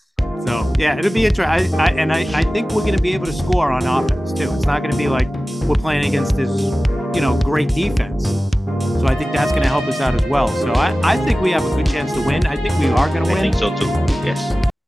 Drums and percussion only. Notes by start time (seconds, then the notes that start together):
0.19 kick
0.47 open hi-hat, high conga, low conga
0.75 kick
0.89 high conga
1.03 open hi-hat
1.16 high conga
1.30 kick
1.58 open hi-hat, low conga
1.86 kick
2.14 open hi-hat
2.42 kick
2.69 open hi-hat, low conga
2.98 kick
3.13 high conga
3.25 open hi-hat
3.39 high conga
3.53 kick
3.80 open hi-hat, low conga
4.09 kick
4.36 open hi-hat
4.63 kick
4.92 open hi-hat, high conga, low conga
5.20 kick
5.34 high conga
5.47 open hi-hat
5.62 high conga
5.75 kick
6.03 open hi-hat, low conga
6.30 kick
6.58 open hi-hat
6.85 kick
7.14 open hi-hat, low conga
7.41 kick
7.56 high conga
7.69 kick, open hi-hat
7.82 high conga
7.97 kick
8.24 open hi-hat, low conga
8.53 kick
8.80 open hi-hat
9.08 kick, closed hi-hat, shaker
9.22 closed hi-hat, shaker
9.36 snare, open hi-hat, high conga, low conga
9.50 closed hi-hat, shaker
9.63 kick, snare, closed hi-hat, shaker
9.78 closed hi-hat, high conga, shaker
9.91 open hi-hat
10.06 closed hi-hat, high conga, shaker
10.19 kick, closed hi-hat, shaker
10.33 closed hi-hat, shaker
10.47 open hi-hat, low conga
10.61 closed hi-hat, shaker
10.74 kick, snare, closed hi-hat, shaker
10.89 closed hi-hat, shaker
11.03 open hi-hat
11.17 closed hi-hat, shaker
11.30 kick, closed hi-hat, shaker
11.45 closed hi-hat, shaker
11.58 open hi-hat, low conga
11.73 closed hi-hat, shaker
11.86 kick, snare, closed hi-hat, shaker
12.00 closed hi-hat, high conga, shaker
12.14 open hi-hat
12.28 closed hi-hat, high conga, shaker
12.41 kick, closed hi-hat, shaker
12.55 closed hi-hat, shaker
12.69 open hi-hat, low conga
12.83 snare, closed hi-hat, shaker
12.97 kick, snare, closed hi-hat, shaker
13.11 closed hi-hat, shaker
13.25 open hi-hat
13.39 closed hi-hat, shaker
13.53 kick, closed hi-hat, shaker
13.67 closed hi-hat, shaker
13.81 snare, open hi-hat, high conga, low conga
13.95 closed hi-hat, shaker
14.08 kick, snare, closed hi-hat, shaker
14.22 closed hi-hat, high conga, shaker
14.36 open hi-hat
14.50 closed hi-hat, high conga, shaker
14.64 kick, closed hi-hat, shaker